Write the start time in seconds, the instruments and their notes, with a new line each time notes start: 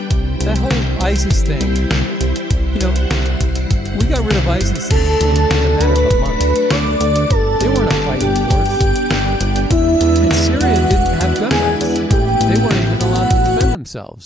Already playing: string machine G5
0.11 analog synth bass C2, string machine G3 E4 C5, kick, closed hi-hat
0.40 analog synth bass C2, closed hi-hat
0.56 closed hi-hat
0.71 analog synth bass C2, snare, closed hi-hat
1.00 analog synth bass C2, closed hi-hat
1.16 closed hi-hat
1.31 analog synth bass G1, kick, closed hi-hat
1.46 closed hi-hat
1.61 analog synth bass C2, closed hi-hat
1.76 closed hi-hat
1.91 analog synth bass C2, snare, closed hi-hat
2.21 analog synth bass C2, closed hi-hat
2.36 closed hi-hat
2.50 analog synth bass C2, string machine F#5, kick, closed hi-hat
2.81 analog synth bass C2, closed hi-hat
2.96 closed hi-hat
3.10 analog synth bass C2, snare, closed hi-hat
3.26 closed hi-hat
3.41 analog synth bass C2, kick, closed hi-hat
3.55 closed hi-hat
3.71 analog synth bass G1, kick, closed hi-hat
3.86 closed hi-hat
4.00 analog synth bass C2, kick, closed hi-hat
4.16 closed hi-hat
4.31 analog synth bass C2, snare, closed hi-hat
4.61 analog synth bass G1, closed hi-hat
4.76 closed hi-hat
4.90 analog synth bass D2, string machine A3 D4 F#4 D5, analog synth lead A4, digital synth lead A5, kick, closed hi-hat, crash
5.21 analog synth bass D2, closed hi-hat
5.36 closed hi-hat
5.50 analog synth bass D2, snare, closed hi-hat
5.80 analog synth bass D2, analog synth lead B4, digital synth lead B5, closed hi-hat
5.96 closed hi-hat
6.11 analog synth bass D1, kick, closed hi-hat
6.26 closed hi-hat
6.40 analog synth bass D2, closed hi-hat
6.56 closed hi-hat
6.70 analog synth bass D2, analog synth lead D5, digital synth lead D6, snare, closed hi-hat
7.00 analog synth bass D2, closed hi-hat
7.16 closed hi-hat
7.30 analog synth bass G1, string machine B3 D4 G4, analog synth lead A4, digital synth lead A5, kick, closed hi-hat
7.60 analog synth bass G1, closed hi-hat
7.76 closed hi-hat
7.91 analog synth bass G1, snare, closed hi-hat
8.20 analog synth bass G1, analog synth lead G4, digital synth lead G5, closed hi-hat
8.36 closed hi-hat
8.50 analog synth bass G2, kick, closed hi-hat
8.66 closed hi-hat
8.80 analog synth bass G1, kick, closed hi-hat
8.96 closed hi-hat
9.11 analog synth bass G1, snare, closed hi-hat
9.41 analog synth bass G1, closed hi-hat
9.56 closed hi-hat
9.71 analog synth bass E2, string machine G#3 E4 B4, analog synth lead E4, digital synth lead E5, kick, closed hi-hat
10.01 analog synth bass E2, closed hi-hat
10.16 closed hi-hat
10.31 analog synth bass E2, snare, closed hi-hat
10.60 analog synth bass E2, analog synth lead F#4, digital synth lead F#5, closed hi-hat
10.76 closed hi-hat
10.91 analog synth bass E1, kick, closed hi-hat
11.06 closed hi-hat
11.21 analog synth bass E2, closed hi-hat
11.36 closed hi-hat
11.50 analog synth bass E2, analog synth lead G#4, digital synth lead G#5, snare, closed hi-hat
11.81 analog synth bass E2, closed hi-hat
11.96 closed hi-hat
12.11 analog synth bass A1, string machine A3 B3 B4, analog synth lead G4, digital synth lead G5, kick, closed hi-hat
12.41 analog synth bass A1, closed hi-hat
12.56 closed hi-hat
12.71 analog synth bass A1, snare, closed hi-hat
13.01 analog synth bass A1, analog synth lead F#4, digital synth lead F#5, closed hi-hat
13.16 closed hi-hat
13.31 analog synth bass A1, kick, closed hi-hat
13.46 closed hi-hat
13.61 analog synth bass A1, kick, closed hi-hat